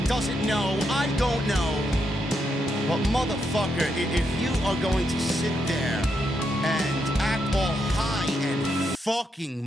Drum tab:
RD |xxxxxxxx|xxxxxxxx|xxxxxxxx|
SD |--o---o-|--o---o-|--o---o-|
BD |o--ooo--|o--ooo--|o--ooo--|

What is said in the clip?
doesn't know. I don't know. But motherfucker, if you are going to sit there and act all high and fucking